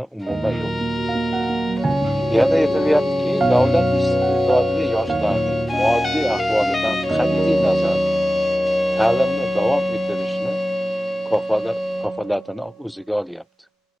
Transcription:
0.26 D#2 F#3 A#4 D#5
0.45 A#2
0.62 F#3
0.80 A#3
0.97 F#4
1.08 F5
1.15 A#3
1.33 F#4 F#5
1.49 A#3
1.67 F#3
1.84 C#2 C#5 G#5
2.02 G#2
2.20 F#3
2.36 C#4 C#5
2.53 G#4
2.71 F#4
2.89 G#4
3.06 C#4
3.23 F#3
3.40 B1 F#3 F5
3.57 F#2
3.75 F#3
3.91 C#4
4.11 B4
4.22 F#5
4.28 F#4
4.48 B4 F5
4.68 C#4
4.87 F#3
5.07 D#2 C#5 F5
5.29 A#2
5.50 F#3
5.71 C#4 D#5 G#5
5.95 A#4
6.04 F#5
6.16 F#4
6.38 A#4 F5
6.61 C#4
6.73 D#5
6.86 F#3
7.09 D#2 F#3 C#5 D#5
7.16 D#3
7.24 F#3
7.30 C#4
7.38 A#4
7.45 C#5

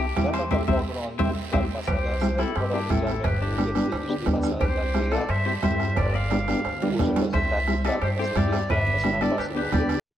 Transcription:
0.00 G4
0.16 E2 C4 E4 G4, bombo low, bombo rim, high conga, high timbale, low timbale, short guiro
0.33 C5, bombo rim, high timbale, short guiro
0.51 C2 C4 E4 G4 C5 E5, bombo low, high conga, high timbale, long guiro
0.68 C2 C4 E4 G4 C5 E5, bombo low, high conga, high timbale, long guiro
1.19 C2 C4 E4 G4 C5 E5, bombo low, high conga, high timbale, long guiro
1.53 C2 C4 E4 G4 C5 E5, bombo low, high conga, high timbale, long guiro
1.87 C2 G4 C5, bombo low, bombo rim, cowbell, long guiro
2.21 C4 E4 G4, bombo rim, high conga, short guiro
2.38 C4 E4 G4 A4, bombo rim, high conga, short guiro
2.55 G2 C4 G4, bombo rim, cowbell, long guiro
2.72 C4 D4 E4 G4
2.89 A1 C4 E4 G4 A4, bombo low, bombo rim, high conga, short guiro
3.07 bombo rim, short guiro
3.24 G1 G4 B4, bombo low, bombo rim, cowbell, long guiro
3.42 D4 G4
3.58 B3 D4 G4, bombo rim, high conga, short guiro
3.75 B3 D4 G4, bombo rim, high conga, short guiro
3.92 D2, bombo rim, cowbell, long guiro
4.09 B3 D4 G4
4.26 D2 B3 D4 G4, bombo low, bombo rim, high conga, low conga, low timbale, short guiro
4.43 bombo rim, short guiro
4.60 C2 G4 C5, bombo low, bombo rim, cowbell, long guiro
4.94 C4 E4 G4, bombo rim, high conga, short guiro
5.12 C4 E4 A4 D5, bombo rim, short guiro
5.29 G2 C5 E5, bombo rim, cowbell, long guiro
5.46 C4 E4 G4 C5 E5
5.63 G2 C4 E4 G4 C5 E5, bombo low, bombo rim, high conga, low timbale, short guiro
5.80 bombo rim, short guiro
5.96 G1 G4 D5, bombo low, bombo rim, cowbell, high timbale, long guiro
6.14 D5 F5, high timbale
6.31 B3 D4 G4, bombo rim, high conga, high timbale, short guiro
6.48 B3 D4 G4, bombo rim, high conga, high timbale, short guiro
6.65 D2, bombo rim, cowbell, long guiro
6.82 B3 D4 G4, low timbale
6.99 E2 B3 D4 G4, bombo low, bombo rim, high conga, low conga, low timbale, short guiro
7.16 D2, bombo rim, low timbale, short guiro
7.33 C2 C5 E5, bombo low, bombo rim, cowbell, long guiro
7.67 C4 E4 G4, bombo rim, high conga, short guiro
7.84 C4 E4 G4 A4 D5, bombo rim, short guiro
8.02 G2 G4 C5, bombo rim, cowbell, long guiro
8.19 C4 E4 G4 A4 C5
8.36 G2 C4 E4 G4 D5, bombo low, bombo rim, high conga, short guiro
8.53 bombo rim, short guiro
8.70 G1 B4 E5, bombo low, bombo rim, cowbell, long guiro
8.87 low conga
9.04 B3 D4 G4, bombo rim, high conga, short guiro
9.21 B3 D4 G4 A4 D5, bombo rim, high conga, short guiro
9.38 D2 G4 B4, bombo rim, cowbell, long guiro
9.55 B3 D4 G4 B4
9.72 D2 B3 D4 G4 D5, bombo low, bombo rim, high conga, low conga, short guiro
9.89 bombo rim, short guiro

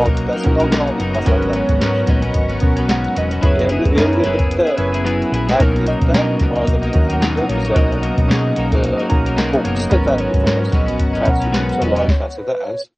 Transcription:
Already playing: B1 B3 C#4 D#4 F#4 A#4 F#5 A#5 D#6
0.05 F#3 A#3 D#4, kick, closed hi-hat
0.17 closed hi-hat
0.32 F#3 A#3 D#4, closed hi-hat
0.43 B1 C#4 D#4 F#4 A#4, kick, closed hi-hat
0.59 F#3 A#3 D#4, closed hi-hat
0.71 B2 F#3 A#3 D#4, snare, closed hi-hat
0.87 closed hi-hat
0.98 F#1 B2 F#3 A#3 D#4, closed hi-hat
1.14 F#3 A#3 D#4, closed hi-hat
1.25 G#1 G#2 F#3 B3 C#4 F#4 A#4 C#6, kick, closed hi-hat
1.42 closed hi-hat
1.53 G#2 F#3 B3 C#4 C#5, closed hi-hat
1.69 G#1, kick, closed hi-hat
1.80 G#2 F#3 B3 C#4 F#4 A#4, snare, closed hi-hat
2.07 A#1 G#2 F#3 B3 C#4 D#5, kick, snare, closed hi-hat
2.22 F#3 B3 C#4, closed hi-hat
2.34 G#1, kick, closed hi-hat
2.48 F#3 B3 C#4, closed hi-hat
2.60 B1 B3 C#4 F#4 A#4 F#5, kick, closed hi-hat
2.76 F#3 B3 C#4, closed hi-hat
2.88 G#2 F#3 B3 C#4 F#5, snare, closed hi-hat
3.04 closed hi-hat
3.14 E1 G#2 F#3 B3 C#4 D#5, closed hi-hat
3.29 F#3 B3 C#4, closed hi-hat
3.41 F#1 F#3 B3 C#4 E4 G#4 B4 C#5 G#5 E6, kick, closed hi-hat
3.59 closed hi-hat
3.69 F#3 B3 E4 G#4 B4, closed hi-hat
3.85 F#1, kick, closed hi-hat
3.96 F#2 F#3 B3 C#4 E4 G#4 A#4 C#5, snare, closed hi-hat
4.13 closed hi-hat
4.23 F#1 F#3 B3 E4 G#4, snare, closed hi-hat
4.38 B3 E4 G#4, kick, closed hi-hat
4.51 closed hi-hat
4.65 B3 E4 G#4, closed hi-hat
4.77 F#1 C#4 E4 G#4 B4, closed hi-hat
4.92 B3 E4 G#4, closed hi-hat
5.04 F#3 B3 E4 G#4, closed hi-hat
5.22 closed hi-hat
5.32 A#1 F#3 B3 E4 G#4, closed hi-hat
5.47 B3 E4 G#4, snare, closed hi-hat
5.58 B1 B2 F#3 A#3 C#4 D#4 F#4 A#4 F#5 A#5 D#6, kick, closed hi-hat
5.76 closed hi-hat
5.86 B2 F#3 A#3 D#4 D#5, closed hi-hat
6.01 B1, kick, closed hi-hat
6.12 B2 F#3 A#3 C#4 D4 F#4 A#4, snare, closed hi-hat
6.16 D#4
6.39 C#2 B2 F#3 A#3 D#5, kick, snare, closed hi-hat
6.44 D#4
6.55 F#3 A#3 D#4, closed hi-hat
6.67 B1, kick, closed hi-hat
6.82 F#3 A#3 D#4, closed hi-hat
6.93 D#2 C#4 D#4 F#4 A#4, kick, closed hi-hat
7.09 F#3 A#3 D#4 F#5, closed hi-hat
7.21 B2 F#3 A#3 D#4, snare, closed hi-hat
7.37 closed hi-hat
7.48 A#1 B2 F#3 A#3 D#4 C#5, closed hi-hat
7.62 F#3 A#3 D#4, closed hi-hat
7.74 B1 B2 F#3 A#3 C#4 D#4 F#4 A#4 D#5, kick, closed hi-hat
7.92 closed hi-hat
8.01 B2 F#3 A#3 D#4, closed hi-hat
8.18 B1 D#5, kick, closed hi-hat
8.28 B2 F#3 A#3 C#4 D#4 F#4 G#4, snare, closed hi-hat
8.56 B1 B2 F#3 A#3 D#4, closed hi-hat
8.71 F#3 A#3 D#4, kick, closed hi-hat
8.84 closed hi-hat
8.98 F#3 A#3 D#4, closed hi-hat
9.09 B1 C#4 D#4 F#4 A#4 A#5, kick, closed hi-hat
9.25 F#3 A#3 D#4, closed hi-hat
9.36 B2 F#3 A#3 D#4 F#5, snare, closed hi-hat
9.53 closed hi-hat
9.64 F#1 B2 F#3 A#3 D#4 C#5, closed hi-hat
9.79 F#3 A#3 D#4, closed hi-hat
9.90 G#1 G#2 F#3 B3 C#4 F#4 A#4 F#5 C#6, kick, closed hi-hat
10.08 closed hi-hat
10.13 D#5
10.18 G#2 F#3 B3 C#4 C#5, closed hi-hat
10.34 G#1, kick, closed hi-hat
10.44 G#2 F#3 B3 C#4 F#4 A#4, snare, closed hi-hat
10.71 A#1 G#2 F#3 B3 C#4 D#5, kick, snare, closed hi-hat
10.86 F#3 B3 C#4, closed hi-hat
10.99 G#1, kick, closed hi-hat
11.13 F#3 B3 C#4, closed hi-hat
11.25 B1 B3 C#4 F#4 A#4, kick, closed hi-hat
11.29 F#5
11.40 F#3 B3 C#4, closed hi-hat
11.52 G#2 F#3 B3 C#4 F#5, snare, closed hi-hat
11.69 closed hi-hat
11.80 E1 G#2 F#3 B3 C#4 D#5, closed hi-hat
11.95 F#3 B3 C#4, closed hi-hat
12.08 C#5, kick, snare
12.37 B4
12.65 C#5

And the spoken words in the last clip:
oltitasi nogironlik masalalari bo'yicha. Endi ellik bitta taklifdan hozirgi kunda bizani e, to'qqizta taklifimiz konstitutsiya loyihasida aks